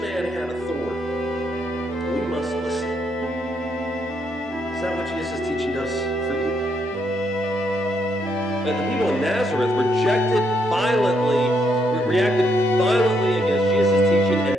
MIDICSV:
0, 0, Header, 1, 5, 480
1, 0, Start_track
1, 0, Key_signature, 1, "minor"
1, 0, Tempo, 888889
1, 1048, Time_signature, 6, 3, 24, 8
1, 1048, Tempo, 862069
1, 2488, Tempo, 829876
1, 4888, Tempo, 846262
1, 6328, Tempo, 884956
1, 8136, End_track
2, 0, Start_track
2, 0, Title_t, "Violin"
2, 0, Program_c, 0, 40
2, 335, Note_on_c, 0, 71, 43
2, 556, Note_off_c, 0, 71, 0
2, 578, Note_on_c, 0, 72, 43
2, 823, Note_on_c, 0, 74, 45
2, 831, Note_off_c, 0, 72, 0
2, 1050, Note_on_c, 0, 72, 46
2, 1058, Note_off_c, 0, 74, 0
2, 1295, Note_on_c, 0, 71, 40
2, 1303, Note_off_c, 0, 72, 0
2, 1532, Note_on_c, 0, 72, 42
2, 1541, Note_off_c, 0, 71, 0
2, 1769, Note_on_c, 0, 69, 45
2, 1777, Note_off_c, 0, 72, 0
2, 2486, Note_off_c, 0, 69, 0
2, 2489, Note_on_c, 0, 67, 49
2, 3215, Note_on_c, 0, 71, 44
2, 3223, Note_off_c, 0, 67, 0
2, 3450, Note_on_c, 0, 72, 45
2, 3458, Note_off_c, 0, 71, 0
2, 3683, Note_on_c, 0, 74, 49
2, 3692, Note_off_c, 0, 72, 0
2, 3924, Note_on_c, 0, 76, 54
2, 3932, Note_off_c, 0, 74, 0
2, 4170, Note_on_c, 0, 74, 46
2, 4178, Note_off_c, 0, 76, 0
2, 4400, Note_on_c, 0, 76, 52
2, 4409, Note_off_c, 0, 74, 0
2, 4640, Note_off_c, 0, 76, 0
2, 4643, Note_on_c, 0, 79, 52
2, 4881, Note_off_c, 0, 79, 0
2, 4895, Note_on_c, 0, 78, 56
2, 5127, Note_on_c, 0, 76, 56
2, 5136, Note_off_c, 0, 78, 0
2, 5354, Note_on_c, 0, 78, 73
2, 5363, Note_off_c, 0, 76, 0
2, 6087, Note_on_c, 0, 75, 58
2, 6095, Note_off_c, 0, 78, 0
2, 6331, Note_on_c, 0, 76, 65
2, 6339, Note_off_c, 0, 75, 0
2, 6554, Note_on_c, 0, 75, 65
2, 6562, Note_off_c, 0, 76, 0
2, 6806, Note_on_c, 0, 78, 74
2, 6814, Note_off_c, 0, 75, 0
2, 7512, Note_off_c, 0, 78, 0
2, 7515, Note_on_c, 0, 76, 70
2, 8136, Note_off_c, 0, 76, 0
2, 8136, End_track
3, 0, Start_track
3, 0, Title_t, "Violin"
3, 0, Program_c, 1, 40
3, 0, Note_on_c, 1, 71, 41
3, 308, Note_off_c, 1, 71, 0
3, 318, Note_on_c, 1, 71, 41
3, 1029, Note_off_c, 1, 71, 0
3, 1048, Note_on_c, 1, 72, 40
3, 1282, Note_off_c, 1, 72, 0
3, 1287, Note_on_c, 1, 74, 42
3, 1536, Note_on_c, 1, 76, 35
3, 1545, Note_off_c, 1, 74, 0
3, 3915, Note_off_c, 1, 76, 0
3, 3919, Note_on_c, 1, 76, 46
3, 4647, Note_on_c, 1, 74, 54
3, 4656, Note_off_c, 1, 76, 0
3, 4881, Note_off_c, 1, 74, 0
3, 4885, Note_on_c, 1, 72, 52
3, 5124, Note_on_c, 1, 71, 53
3, 5133, Note_off_c, 1, 72, 0
3, 5363, Note_on_c, 1, 69, 55
3, 5372, Note_off_c, 1, 71, 0
3, 6797, Note_off_c, 1, 69, 0
3, 6800, Note_on_c, 1, 71, 60
3, 8136, Note_off_c, 1, 71, 0
3, 8136, End_track
4, 0, Start_track
4, 0, Title_t, "Viola"
4, 0, Program_c, 2, 41
4, 0, Note_on_c, 2, 64, 46
4, 92, Note_on_c, 2, 66, 47
4, 101, Note_off_c, 2, 64, 0
4, 320, Note_on_c, 2, 67, 60
4, 329, Note_off_c, 2, 66, 0
4, 1044, Note_off_c, 2, 67, 0
4, 1047, Note_on_c, 2, 69, 61
4, 1757, Note_on_c, 2, 60, 50
4, 1766, Note_off_c, 2, 69, 0
4, 2247, Note_on_c, 2, 62, 52
4, 2255, Note_off_c, 2, 60, 0
4, 2484, Note_on_c, 2, 64, 47
4, 2493, Note_off_c, 2, 62, 0
4, 2966, Note_on_c, 2, 66, 52
4, 2974, Note_off_c, 2, 64, 0
4, 3200, Note_off_c, 2, 66, 0
4, 3203, Note_on_c, 2, 67, 67
4, 3910, Note_off_c, 2, 67, 0
4, 3918, Note_on_c, 2, 71, 66
4, 4631, Note_off_c, 2, 71, 0
4, 4641, Note_on_c, 2, 64, 60
4, 5112, Note_off_c, 2, 64, 0
4, 5360, Note_on_c, 2, 66, 72
4, 5846, Note_on_c, 2, 69, 70
4, 5854, Note_off_c, 2, 66, 0
4, 6090, Note_on_c, 2, 71, 82
4, 6099, Note_off_c, 2, 69, 0
4, 6799, Note_off_c, 2, 71, 0
4, 6802, Note_on_c, 2, 66, 84
4, 7284, Note_on_c, 2, 69, 78
4, 7292, Note_off_c, 2, 66, 0
4, 7518, Note_on_c, 2, 71, 85
4, 7526, Note_off_c, 2, 69, 0
4, 8002, Note_on_c, 2, 62, 78
4, 8010, Note_off_c, 2, 71, 0
4, 8136, Note_off_c, 2, 62, 0
4, 8136, End_track
5, 0, Start_track
5, 0, Title_t, "Cello"
5, 0, Program_c, 3, 42
5, 0, Note_on_c, 3, 40, 36
5, 2469, Note_off_c, 3, 40, 0
5, 2494, Note_on_c, 3, 40, 42
5, 3906, Note_off_c, 3, 40, 0
5, 3929, Note_on_c, 3, 43, 44
5, 5371, Note_on_c, 3, 45, 47
5, 5380, Note_off_c, 3, 43, 0
5, 6085, Note_off_c, 3, 45, 0
5, 6088, Note_on_c, 3, 47, 61
5, 6788, Note_off_c, 3, 47, 0
5, 6805, Note_on_c, 3, 45, 59
5, 7521, Note_on_c, 3, 43, 67
5, 7529, Note_off_c, 3, 45, 0
5, 8136, Note_off_c, 3, 43, 0
5, 8136, End_track
0, 0, End_of_file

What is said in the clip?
man had authority. We must listen. Is that what Jesus' teaching does for you? Uh, the people in Nazareth rejected violently, re- reacted violently against Jesus' teaching and